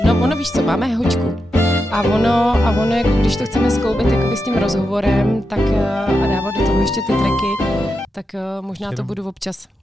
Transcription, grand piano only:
\new Staff \with { instrumentName = "Grand piano" } { \clef bass \time 4/4 \key c \mixolydian \tempo 4 = 119 <f, f a d' a'>8 r8 <f, f a d' a'>8 r8 <f, f a d' a'>8 r8 <f, f a d' a'>8 r8 | <g,, g, d g b g'>8 r8 <d, d g b g'>8 r8 <g,, g, d g b g'>8 r8 <d, d g b g'>8 r32 a,,32 bes,,32 b,,32 | <c, c f g c' g'>8 r8 <g,, g, f g c' g'>8 r8 <c, c e g c' g'>8 r8 <g,, g, e g c' g'>8 r8 | <c, c e g c' g'>8 r8 <g,, g, e g c' g'>8 r8 <c, c e g c' g'>8 r8 <g,, g, e g c' g'>8 r8 | }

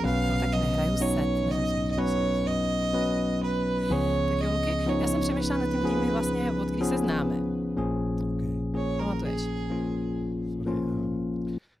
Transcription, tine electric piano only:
<<
  \new Staff \with { instrumentName = "Tine electric piano" } { \time 4/4 \key ais \phrygian \tempo 4 = 62 <fis b cis' b'>4 <fis b cis' dis'>4 <fis b cis' b'>4 <fis b cis' b'>4 | <eis b cis' gis'>4 <eis b cis' dis'>4 <eis b cis' gis'>4 <eis b cis' gis'>4 | <eis ais cis' gis'>4 <eis ais cis' gis'>4 <eis ais cis' eis'>4 <eis ais cis' eis'>4 | }
  \new Staff \with { instrumentName = "Tine electric piano" } { \clef bass \time 4/4 \key ais \phrygian <b,, b,>1 | <cis, cis>1 | <ais,, ais,>1 | }
>>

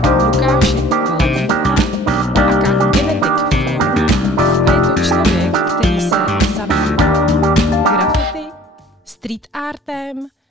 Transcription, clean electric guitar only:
\new Staff \with { instrumentName = "Clean electric guitar" } { \time 4/4 \key c \dorian \tempo 4 = 104 <ees bes d' g'>8 r16 <ees bes d' g'>16 r8 <ees bes d' g'>16 <ees bes d' g'>16 r8 <ees bes d' g'>16 <ees bes d' g'>16 r8 <ees bes d' g'>16 r16 | <ees bes d' g'>8 r16 <ees bes d' g'>16 r8 <ees bes d' g'>16 <ees bes d' g'>16 r8 <ees bes d' g'>16 <ees bes d' g'>16 r8 <ees a d' g'>16 r16 | <ees a d' g'>8 r16 <ees a d' g'>16 r8 <ees a d' g'>16 <ees a d' g'>16 r8 <ees a d' g'>16 <ees a d' g'>16 r8 <ees a d' g'>16 r16 | <g bes d' g'>8 r16 <g bes d' g'>16 r8 <g bes d' g'>16 <g bes d' g'>16 r2 | }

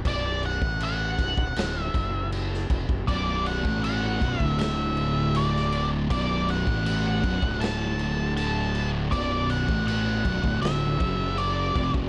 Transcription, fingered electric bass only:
\new Staff \with { instrumentName = "Fingered electric bass" } { \clef bass \time 4/4 \key b \minor \tempo 4 = 80 b,,,8. a,,8. b,,,16 d,,16 d,,8 fis,,4 eis,,16 fis,,16 | b,,,8. a,,8. b,,,16 d,,2~ d,,16 | b,,,8. a,,8. b,,,16 d,,2~ d,,16 | b,,,8. a,,8. b,,,16 d,,16 d,,8 fis,,4 eis,,16 fis,,16 | }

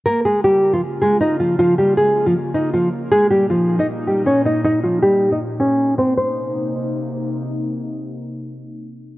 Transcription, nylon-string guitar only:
\new Staff \with { instrumentName = "Nylon-string guitar" } { \time 4/4 \key c \phrygian \tempo 4 = 157 <bes bes'>8 <aes aes'>8 <g g'>8. <f f'>16 r8 <aes aes'>8 <ees' ees''>8 <f f'>8 | <f f'>8 <g g'>8 <aes aes'>8. <f f'>16 r8 <ees' ees''>8 <f f'>8 r8 | <aes aes'>8 <g g'>8 <f f'>8. <ees' ees''>16 r8 <g g'>8 <des' des''>8 <ees' ees''>8 | <ees' ees''>8 <f f'>8 <g g'>8. <ees' ees''>16 r8 <des' des''>4 <c' c''>8 |
c''2. r4 | r1 | }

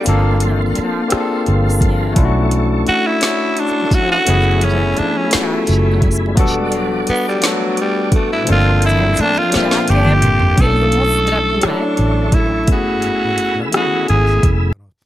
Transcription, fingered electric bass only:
\new Staff \with { instrumentName = "Fingered electric bass" } { \clef bass \time 6/8 \key b \minor \tempo 4. = 57 g,,4 r4 g,,4 | b,,4 r2 | fis,,4 r4 fis,,4 | e,,4 r2 |
g,,4 r4 g,,4 | b,,4. r8 a,,4 | fis,,2 gis,,8 eis,,8 | }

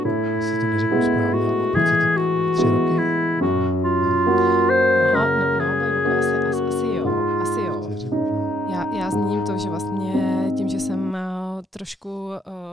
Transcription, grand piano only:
\new Staff \with { instrumentName = "Grand piano" } { \time 4/4 \key e \mixolydian \tempo 4 = 67 a,4 <gis b e'>4 e4 <gis b e'>4 | \key aes \mixolydian ges,4 <bes des' ges'>4 des4 <bes des' ges'>4 | aes,4 <des' ees'>4 aes,4 <c' ees'>4 | }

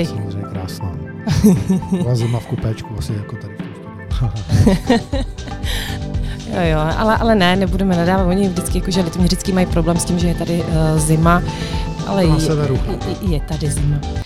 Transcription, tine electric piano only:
\new Staff \with { instrumentName = "Tine electric piano" } { \time 4/4 \key g \major \tempo 4 = 118 <g, e a c' g'>1~ | <g, e a c' g'>1 | r8. <d g b fis''>8. <d g b fis'>16 r4 <d g b>8. <d g b>8~ | <d g b>8. <d g b>8. <d g b>2 <e a c' g'>8~ |
<e a c' g'>8. <e a c' g'>8. <e a c' g'>16 r4 <e a c' g'>8. <e a c' g'>8~ | <e a c' g'>8. <e a c' g'>8. <e a c' g'>4~ <e a c' g'>16 <e a c' a'>8. <d g b g'>8 | <d g b fis''>8. <d g b fis''>8. <d g b fis'>16 r4 <d g b>8. <d g b>8 | }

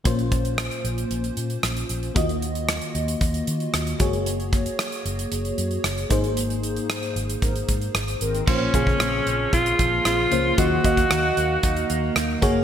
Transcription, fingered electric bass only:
\new Staff \with { instrumentName = "Fingered electric bass" } { \clef bass \time 4/4 \key bes \minor \tempo 4 = 114 bes,,4~ bes,,16 r16 bes,,8 bes,,8 bes,8 bes,,8 bes,,8 | ees,4~ ees,16 r16 ees,8 ees,8 ees8 ees,8 ges,,8~ | ges,,4~ ges,,16 r16 ges,,8 ges,,8 ges,8 ges,,8 aes,,8~ | aes,,4~ aes,,16 r16 aes,,8 aes,,8 aes,8 aes,,8 aes,,8 |
bes,,8 bes,,8 bes,,8 bes,,8 bes,,8 bes,,8 bes,,8 des,8 | ees,8 ees,8 ees,8 ees,8 ees,8 ees,8 ees,8 ges,,8 | }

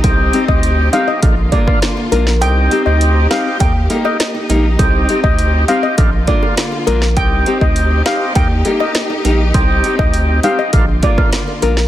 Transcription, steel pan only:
\new Staff \with { instrumentName = "Steel pan" } { \time 4/4 \key c \minor \tempo 4 = 101 r8. ees''16 r8 f''16 ees''16 r8 d''16 r8. bes'16 r16 | g''8 r16 ees''16 r8 f''16 r16 g''16 r8 ees''16 r4 | r8. ees''16 r8 f''16 ees''16 r8 d''16 r8. bes'16 r16 | g''8 r16 ees''16 r8 f''16 r16 g''16 r8 ees''16 r4 |
r8. ees''16 r8 f''16 ees''16 r8 d''16 r8. bes'16 r16 | }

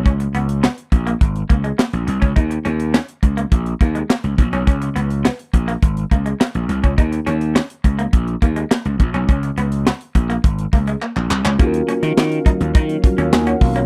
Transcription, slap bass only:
\new Staff \with { instrumentName = "Slap bass" } { \clef bass \time 4/4 \key ees \minor \tempo 4 = 104 cis,8 cis,8. r16 bes,,8 aes,,8 des,8 r16 bes,,16 c,16 des,16 | ees,8 ees,8. r16 des,8 bes,,8 ees,8 r16 des,16 bes,,16 ces,16 | cis,8 cis,8. r16 bes,,8 aes,,8 des,8 r16 bes,,16 c,16 des,16 | ees,8 ees,8. r16 des,8 bes,,8 ees,8 r16 des,16 bes,,16 ces,16 |
cis,8 cis,8. r16 bes,,8 aes,,8 des,8 r16 bes,,16 c,16 des,16 | ees,8 r16 ees16 ees8 r16 ees,16 ees8 r16 ees,16 ees,8 ces,8 | }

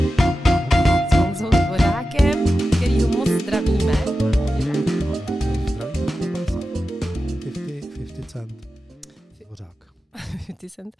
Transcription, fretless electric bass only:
\new Staff \with { instrumentName = "Fretless electric bass" } { \clef bass \time 4/4 \key f \mixolydian \tempo 4 = 112 r16 f,16 r16 f,16 r16 f,16 f,16 r16 f,16 r8 f,16 r16 f,16 r8 | f,16 r16 f,16 r16 f,16 c,8 r16 f16 r8 c,16 ees,8 r16 a,16 | c,8 d8 f16 ees,16 r8 c,8 r8 ees,16 r16 f8 | f,16 r16 f,16 r16 f,16 c,8 r16 f16 r8 c,16 ees,8 r16 a,16 |
c,8 d8 f16 ees,16 r8 c,8 d,8 ees,8 f,8 | }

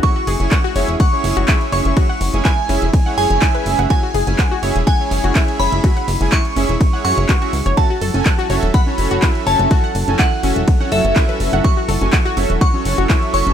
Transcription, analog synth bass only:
\new Staff \with { instrumentName = "Analog synth bass" } { \clef bass \time 4/4 \key fis \minor \tempo 4 = 124 r8 fis,,16 fis,,16 r8 fis,,16 e,,16 r8 fis,,16 fis,,16 r8 fis,,16 fis,,16 | r8 fis,,16 fis,,16 r8 fis,,16 e,,16 r8 fis,,16 fis,,16 r8 fis,,16 fis,,16 | r8 fis,,16 fis,,16 r8 fis,,16 e,,16 r8 fis,,16 fis,,16 r8 fis,,16 fis,,16 | r8 fis,,16 fis,,16 r8 fis,,16 e,,16 r8 fis,16 fis,,16 r8 cis,16 fis,,16 |
r8 fis,,16 fis,,16 r8 fis,,16 e,,16 r8 fis,,16 fis,,16 r8 fis,,16 fis,,16 | r8 fis,,16 fis,,16 r8 fis,,16 e,,16 r8 fis,,16 fis,,16 r8 fis,,16 fis,,16 | r8 fis,,16 fis,,16 r8 fis,,16 e,,16 r8 fis,,16 fis,,16 r8 fis,,16 fis,,16 | }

